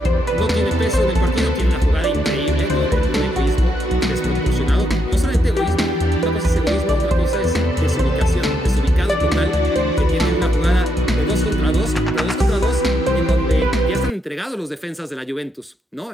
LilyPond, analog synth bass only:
\new Staff \with { instrumentName = "Analog synth bass" } { \clef bass \time 4/4 \key d \mixolydian \tempo 4 = 136 e,8 r16 e,16 e,8 e,8 e,8 e,8 d,8 c,8 | d,8 r16 d,16 d,8 d,8 d,8 d,8 c,8 a,,8 | b,,8 r16 b,,16 b,,8 b,,8 b,,8 b,,8 a,,8 dis,8 | e,8 r16 e,16 e,8 e,8 e,8 e,8 d,8 d,8 |
e,8 r16 e,16 e,8 e,8 e,8 e,8 d,8 c,8 | d,8 r16 d,16 d,8 d,8 d,8 d,8 c,8 a,,8 | b,,8 r16 b,,16 b,,8 b,,8 b,,8 b,,8 a,,8 b,,8 | c,8 c,8 c,8 c,8 c,8 c,8 b,,8 c,8 | }